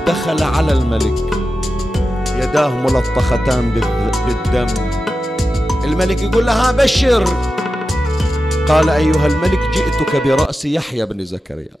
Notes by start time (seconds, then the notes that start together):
Already playing: A2 C#4 F#4 A4 A5 C#6
0.07 G3, cross-stick, shaker
0.38 C#2 A4 B4, kick, closed hi-hat, shaker
0.54 kick, shaker
0.69 A2, kick, shaker
0.75 shaker
0.80 shaker
1.00 F#4, closed hi-hat, shaker
1.16 E1, shaker
1.32 G3, cross-stick, shaker
1.63 C#4, closed hi-hat, shaker
1.79 shaker
1.94 F#1 F#2 F#4 A4 B4 F#5 E6, kick, shaker
2.26 C#4, closed hi-hat, shaker
2.42 shaker
2.57 E3 B5, cross-stick, shaker
2.88 A1 B4, kick, closed hi-hat, shaker
3.04 shaker
3.19 F#2, kick, shaker
3.35 cross-stick
3.50 A4 B4, closed hi-hat, shaker
3.82 E3 G4, cross-stick, shaker
4.13 C#4 F#4 B5, closed hi-hat, shaker
4.30 shaker
4.45 F#1 F#2 F#4, kick, shaker
4.69 shaker
4.76 C#4 E4, closed hi-hat
4.92 shaker
5.07 E3 B4, cross-stick
5.23 shaker
5.38 A1 F#4, kick, closed hi-hat, shaker
5.54 kick, shaker
5.70 F#2 B5, kick, shaker
5.81 shaker
5.91 shaker
6.01 closed hi-hat, shaker
6.17 shaker
6.32 E3, cross-stick, shaker
6.64 C#4 B4, closed hi-hat, shaker
6.80 shaker
6.95 B1 B2 F#4 B4 A5 D6, kick, shaker
7.26 D4 B5, closed hi-hat, shaker
7.43 shaker
7.58 F#3, cross-stick, shaker
7.66 cross-stick
7.74 cross-stick
7.81 cross-stick
7.89 D2 A4 B4, kick, closed hi-hat, shaker
8.05 A4, shaker
8.09 shaker
8.13 shaker
8.17 B2 A4 B4, kick, shaker
8.21 shaker
8.25 shaker
8.29 shaker
8.33 cross-stick, shaker
8.51 closed hi-hat, shaker
8.67 shaker
8.82 F#3 B5, cross-stick, shaker
9.14 D4 B4, closed hi-hat
9.30 shaker
9.44 A1 A3 C#6, kick, shaker
9.76 E4 B4, closed hi-hat, shaker
9.92 shaker
10.07 C#4, cross-stick, shaker
10.38 C#2 B4 B5, kick, closed hi-hat, shaker